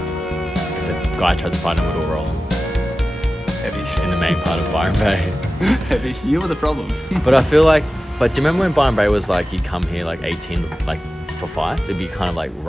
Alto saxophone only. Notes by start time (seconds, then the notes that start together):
Already playing: F#4
1.77 D#5
2.51 C#5
3.00 A#4
3.48 C#5
3.73 D#5
5.92 F#4
6.41 G#4
6.65 A#4
6.90 A#4
7.14 F#4
7.63 F4
9.83 F#4
10.31 F#4
10.56 A#4
10.80 F#4
11.53 G#4
11.78 A#4
12.02 B4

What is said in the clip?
if the guy tried to fight him, would all roll him heavy. in the main part of Byron Bay. heavy. You were the problem. But I feel like, but do you remember when Byron Bay was like, you'd come here like 18, like for fights? It'd be kind of like,